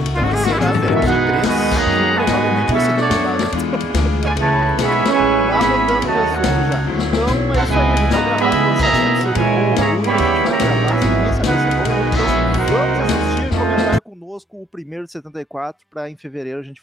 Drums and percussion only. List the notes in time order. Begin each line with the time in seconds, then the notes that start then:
0.06 ride
0.33 mid tom
0.46 snare
0.61 hi-hat pedal, high tom
0.74 floor tom
0.88 floor tom
1.02 kick, crash
1.43 snare, hi-hat pedal, ride
1.71 kick, crash
2.27 snare, hi-hat pedal, ride
2.69 ride
2.83 snare
2.97 snare
3.11 snare, hi-hat pedal, ride
3.39 snare, ride
3.52 ride
3.80 ride
3.94 snare, hi-hat pedal, ride
4.23 ride
4.37 ride
4.79 snare, hi-hat pedal, ride
5.05 snare, ride
5.61 snare, hi-hat pedal, ride
5.88 ride
6.02 ride
6.44 snare, hi-hat pedal, ride
6.72 ride
6.99 snare
7.13 snare
7.27 snare, hi-hat pedal
7.54 kick, crash
7.97 ride
8.10 snare, hi-hat pedal
8.38 ride
8.52 ride
8.79 kick, crash
8.93 hi-hat pedal
9.21 ride
9.35 ride
9.76 snare, hi-hat pedal, ride
10.04 ride
10.18 ride
10.45 snare
10.60 snare, hi-hat pedal, ride
10.88 ride
11.02 snare, ride
11.29 kick
11.44 snare, hi-hat pedal, ride
11.71 ride
11.85 ride
12.12 kick, crash
12.27 hi-hat pedal
12.54 kick, ride
12.67 ride
13.09 snare, hi-hat pedal, ride
13.37 ride
13.51 snare
13.78 snare
13.92 hi-hat pedal, high tom